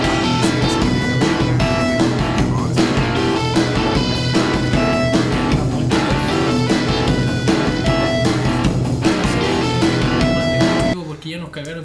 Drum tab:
CC |x---------------|----------------|----------------|----------------|
HH |--o-o-o-o-o-o-o-|o-o-o-o-o-o-o-o-|o-o-o-o-o-o-o-o-|o-o-o-o-o-o-o-o-|
SD |----o-------o---|----o-------o---|----o-------o---|----o-------o--o|
BD |o-----o-o-----o-|o-----o-o-----o-|------o-o-----o-|o-----o-o-----o-|

CC |----------------|----------------|----------------|
HH |o-o-o-o-o-o-o-o-|o-o-o-o-o-o-o-o-|o-o-o-o-o-o-o-o-|
SD |----o-------o---|----o-------o---|----o-------o--o|
BD |------o-o-----o-|o-----o-o-----o-|------o-o-----o-|